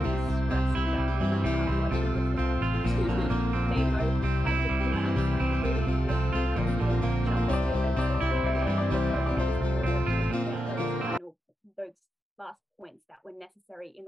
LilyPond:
<<
  \new Staff \with { instrumentName = "Upright piano" } { \time 4/4 \key c \mixolydian \tempo 4 = 129 r1 | r1 | r1 | r1 |
\tuplet 3/2 { <des'' d''>8 c''8 e''8 d''8 <des'' d''>8 c''8 e''8 d''8 d''8 c''8 e''8 d''8 } | c''2 r2 | }
  \new Staff \with { instrumentName = "Tonewheel organ" } { \time 4/4 \key c \mixolydian <e' g' c''>1 | <f' a' c''>2 <d' bes' c''>2 | <e' g' c''>1 | <f' a' c''>2 <d' bes' c''>2 |
<e' g' c''>1 | <f' a' c''>2 <d' bes' c''>2 | }
  \new Staff \with { instrumentName = "Steel-string acoustic guitar" } { \time 4/4 \key c \mixolydian <c g c' e' g'>16 <c' e' g'>16 <g c' e' g'>8 <c g c' e' g'>8 <g c' e' g'>16 <c' e' g'>8 <c' e' g'>16 <g c' e' g'>16 <c' e' g'>16 <c g c' e' g'>8 <g c' e' g'>8 | <c f c' f' a'>16 <c' f' a'>16 <f c' f' a'>8 <c f c' f' a'>8 <f c' f' a'>16 <c' f' a'>16 <bes, d f bes c' f'>16 <f bes c' f'>16 <f bes c' f'>16 <f bes c' f'>16 <bes, d f bes c' f'>8 <f bes c' f'>16 <f bes c' f'>16 | <c g c' e' g'>16 <c' e' g'>16 <g c' e' g'>8 <c g c' e' g'>8 <g c' e' g'>16 <c' e' g'>8 <c' e' g'>16 <g c' e' g'>16 <c' e' g'>16 <c g c' e' g'>8 <g c' e' g'>16 <c' e' g'>16 | <c f c' f' a'>16 <c' f' a'>16 <f c' f' a'>8 <c f c' f' a'>8 <f c' f' a'>16 <c' f' a'>16 <bes, d f bes c' f'>16 <f bes c' f'>16 <f bes c' f'>16 <f bes c' f'>16 <bes, d f bes c' f'>8 <f bes c' f'>16 <f bes c' f'>16 |
<c g c' e' g'>16 <c' e' g'>16 <g c' e' g'>8 <c g c' e' g'>8 <g c' e' g'>16 <c' e' g'>8 <c' e' g'>16 <g c' e' g'>16 <c' e' g'>16 <c g c' e' g'>8 <g c' e' g'>16 <c' e' g'>16 | <c f c' f' a'>16 <c' f' a'>16 <f c' f' a'>8 <c f c' f' a'>8 <f c' f' a'>16 <c' f' a'>16 <bes, d f bes c' f'>16 <f bes c' f'>16 <f bes c' f'>16 <f bes c' f'>16 <bes, d f bes c' f'>8 <f bes c' f'>16 <c' f'>16 | }
  \new Staff \with { instrumentName = "Clean electric guitar" } { \clef bass \time 4/4 \key c \mixolydian c4 c'8 e'8 g8 e8 g8 c'8 | c4 c'8 f'8 bes,8 d8 bes8 c'8 | c4 c'8 e'8 g8 e8 g8 c'8 | c4 c'8 f'8 bes,8 d8 bes8 c'8 |
c4 c'8 e'8 g8 e8 g8 c'8 | c4 c'8 f'8 bes,8 d8 bes8 c'8 | }
  \new Staff \with { instrumentName = "Fingered electric bass" } { \clef bass \time 4/4 \key c \mixolydian c,8 c,8 c,8 c,8 c,8 g,8 c,8 c,8 | c,8 c,8 c,8 a,,8 bes,,8 bes,,8 bes,,4 | c,8 c,8 c,8 c,8 c,8 g,8 c,8 c,8 | c,8 c,8 c,8 c,8 bes,,8 bes,,8 bes,,4 |
c,8 c,8 c,8 c,8 c,8 g,8 c,8 c,8 | c,8 c,8 c,8 a,,8 r2 | }
>>